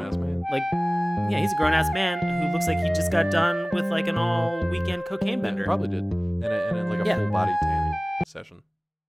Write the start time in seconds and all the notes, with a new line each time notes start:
0.12 F2
0.43 G5
0.72 F3 G#5
1.17 G#2
1.32 G#5
1.62 D#2
1.93 F5
2.22 F3
2.67 F2
2.82 D#5
3.11 G2 D5
3.70 G3 C5
4.16 A#2
4.62 F2
5.21 G3
5.66 G2
6.11 F2
6.43 D5
6.71 F3 C5
7.17 G#2
7.32 G#5
7.61 D#2
7.92 G5
8.21 F3